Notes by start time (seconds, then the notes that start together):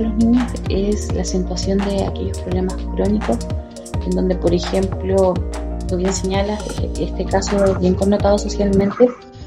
Already playing: A#1 A#3 F4 A#4 C#5 D#5 F5 C6
0.03 F5
0.21 C#5, closed hi-hat, mid tom
0.39 F4, clap
0.48 mid tom, shaker
0.56 closed hi-hat
0.66 kick
0.74 F1 A#4
0.92 D#2 A#4, closed hi-hat
1.01 shaker
1.10 A#1 A#4 D#5, kick
1.27 D#5, closed hi-hat
1.45 F5
1.63 C#5, closed hi-hat, mid tom
1.81 A#5, clap
1.90 shaker
1.98 closed hi-hat, mid tom
2.08 D#2
2.16 A#4
2.26 mid tom
2.34 D#5, closed hi-hat, shaker
2.52 A#1 F5, kick
2.69 C#5, closed hi-hat, shaker
2.87 A#5
3.05 closed hi-hat, mid tom
3.23 A#4, clap
3.32 mid tom, shaker
3.41 D#5, closed hi-hat
3.50 kick
3.58 F5
3.76 C#5, closed hi-hat
3.86 shaker
3.94 A#1 A#5, kick
4.12 closed hi-hat
4.29 A#4
4.47 D#5, closed hi-hat, mid tom
4.65 F5, clap
4.74 shaker
4.83 C#5, closed hi-hat, mid tom
4.92 D#2
5.00 A#5
5.10 mid tom
5.18 closed hi-hat, shaker
5.36 A#1 A#4, kick
5.54 D#5, clap, closed hi-hat, shaker
5.72 F5
5.81 closed hi-hat
5.89 C#5, closed hi-hat, mid tom
6.06 A#5, clap, reverse cymbal
6.16 mid tom, shaker
6.24 closed hi-hat
6.34 kick
6.42 C#2 A#5
6.60 G#1 C#5, cross-stick, closed hi-hat
6.69 cross-stick, shaker
6.78 A#1 A#4, kick
6.95 D#5, closed hi-hat
7.14 F5
7.31 C#5, closed hi-hat, mid tom
7.49 A#5, clap
7.58 shaker
7.67 closed hi-hat, mid tom
7.76 D#2
7.85 G#4 A#4
7.94 mid tom
8.02 D#5, closed hi-hat, shaker
8.20 A#1 F5, kick
8.38 C#5, closed hi-hat, shaker
8.47 G#4
8.55 A#5
8.73 closed hi-hat, mid tom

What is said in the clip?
los niños es la acentuación de aquellos problemas crónicos, en donde, por ejemplo, tú bien señalas este caso bien connotado socialmente.